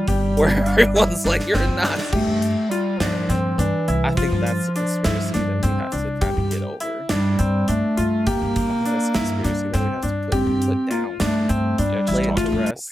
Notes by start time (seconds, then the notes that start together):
0.07 G1 G3 G4, kick, closed hi-hat
0.37 closed hi-hat
0.66 D4, closed hi-hat
0.95 E4, snare
1.24 G1 D4, snare
1.40 snare
1.54 G1 C4, snare
1.68 G2
1.83 D4, snare
1.98 snare
2.12 G2 A3 G4, kick, crash
2.27 G2
2.42 closed hi-hat
2.69 G3 F4, closed hi-hat
2.98 G2 F3 D4, snare, closed hi-hat
3.29 G2 C4, snare, closed hi-hat
3.57 G2 E3 D4, closed hi-hat
3.88 C2 E4, closed hi-hat
4.14 F3 F4, kick, closed hi-hat
4.31 G2
4.47 closed hi-hat
4.76 D4, closed hi-hat
5.04 G2 E4, snare, closed hi-hat
5.34 G2 D4, snare, closed hi-hat
5.63 G2 C4, closed hi-hat
5.92 C2 D4, closed hi-hat
6.21 G2 G4, kick, closed hi-hat
6.37 G2
6.51 snare, closed hi-hat
6.80 E4, closed hi-hat
7.09 G2 G3 D4, snare, closed hi-hat
7.39 G2 C4, closed hi-hat
7.68 G2 A3 D4, closed hi-hat
7.97 G2 F4, closed hi-hat
8.27 A#3 G4, kick, closed hi-hat
8.42 G2
8.56 kick, closed hi-hat
8.85 D4, closed hi-hat
9.15 G2 E4, snare, closed hi-hat
9.44 G2 D4, snare, closed hi-hat
9.73 G2 C4, snare, closed hi-hat
10.03 G2 D4, closed hi-hat
10.32 G2 C4 G4, kick, closed hi-hat
10.46 G2
10.62 closed hi-hat
10.91 A#3 F4, closed hi-hat
11.20 G2 A3 D4, snare, closed hi-hat
11.49 G2 C4, closed hi-hat
11.78 G2 G3 D4, closed hi-hat
12.07 A1 E4, closed hi-hat
12.37 A3 F4, kick, closed hi-hat
12.52 G2
12.66 closed hi-hat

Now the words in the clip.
where everyone's like, "You're a Nazi," and I think that's the conspiracy that we have to kind of get over. I think that's a conspiracy that we have to put put down, Yeah, just Lay it talk to to, rest.